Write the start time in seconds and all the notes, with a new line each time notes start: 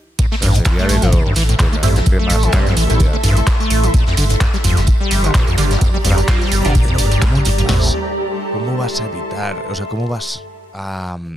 0.19 A2 A4, kick, closed hi-hat, tambourine
0.31 A3 E5, snare
0.42 A1 G2, open hi-hat, tambourine
0.54 A2, closed hi-hat, tambourine
0.65 kick, snare, clap, closed hi-hat, tambourine
0.79 A3, snare, tambourine
0.89 A1, snare, open hi-hat, tambourine
1.02 A1 E3, snare, closed hi-hat, tambourine
1.12 C3, kick, closed hi-hat, tambourine
1.18 A5
1.26 G2
1.36 A1 E3, snare, open hi-hat, tambourine
1.49 A2, closed hi-hat, tambourine
1.59 A2, kick, snare, clap, closed hi-hat, tambourine
1.72 A3, tambourine
1.83 A1 G2 G3 A3 C4 E4, open hi-hat, tambourine
1.88 C6
1.96 A2, snare, closed hi-hat, tambourine
2.06 kick, closed hi-hat, tambourine
2.19 A3
2.29 A1, open hi-hat, tambourine
2.43 E3, closed hi-hat, tambourine
2.52 C3 G3 A3 C4 D4, kick, snare, clap, closed hi-hat, tambourine
2.66 G2, snare, tambourine
2.77 A1 E3, open hi-hat, tambourine
2.90 A1 A2 G3 A3 C4 E4, closed hi-hat, tambourine
3.00 A2, kick, closed hi-hat, tambourine
3.13 A3
3.23 A1 G2, open hi-hat, tambourine
3.37 A2, closed hi-hat, tambourine
3.47 kick, snare, clap, closed hi-hat, tambourine
3.60 A3, tambourine
3.70 A1, open hi-hat, tambourine
3.83 E3, closed hi-hat, tambourine
3.94 A#2 G4, kick, closed hi-hat, tambourine
4.06 F2, snare
4.16 G1 D3 D5, open hi-hat, tambourine
4.29 G2, closed hi-hat, tambourine
4.40 G2, kick, snare, clap, closed hi-hat, tambourine
4.54 G3, snare, tambourine
4.64 G1 F2, snare, open hi-hat, tambourine
4.72 A#5
4.77 G1 G2, snare, closed hi-hat, tambourine
4.87 kick, closed hi-hat, tambourine
5.00 G3
5.11 G1, snare, open hi-hat, tambourine
5.24 D3, closed hi-hat, tambourine
5.34 A#2, kick, snare, clap, closed hi-hat, tambourine
5.47 F2, tambourine
5.58 G1 D3 F3 G3 A#3 D4, open hi-hat, tambourine
5.71 G2, snare, closed hi-hat, tambourine
5.81 G2, kick, closed hi-hat, tambourine
5.94 G3
6.04 G1 F2, open hi-hat, tambourine
6.17 G2, closed hi-hat, tambourine
6.28 F3 G3 A#3 C4, kick, snare, clap, closed hi-hat, tambourine
6.41 G3, snare, tambourine
6.51 G1, open hi-hat, tambourine
6.65 G1 D3 F3 G3 A#3 D4, closed hi-hat, tambourine
6.75 A#2, kick, closed hi-hat, tambourine
6.88 F2
6.98 G1 G2, open hi-hat, tambourine
7.12 G2, closed hi-hat, tambourine
7.22 kick, snare, clap, closed hi-hat, tambourine
7.35 G2, tambourine
7.45 G1 G2, open hi-hat, tambourine
7.58 G2, closed hi-hat, tambourine
7.69 A1 A2 G3 A3 C4 E4 A4, snare, floor tom, open hi-hat
7.77 E5
7.84 A5
7.90 C6